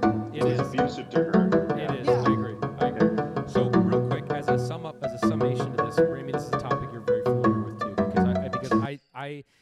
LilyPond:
<<
  \new Staff \with { instrumentName = "Harpsichord" } { \time 3/4 \key b \phrygian \tempo 4 = 81 fis''4 fis''4 e''4 | cis''2 d''4 | fis''8. e''16 d''8. cis''16 b'8. d''16 | cis''8 b'8 cis''8 d''16 e''16 fis''16 e''16 d''16 cis''16 | }
  \new Staff \with { instrumentName = "Harpsichord" } { \clef bass \time 3/4 \key b \phrygian << { d'8. cis'16 b8. a16 g8. b16 | cis'8. b16 a8. g16 fis4 | r2. | r2. | } \\ { a,8 b,16 cis16 d8 e16 fis16 e16 d16 cis16 b,16 | a,8 cis16 d16 e16 d16 cis16 b,16 a,16 b,16 cis16 d16 | b,4 a,16 b,16 cis16 d16 e8 d16 cis16 | cis8. b,16 a,8. g,16 fis,8. a,16 | } >> }
>>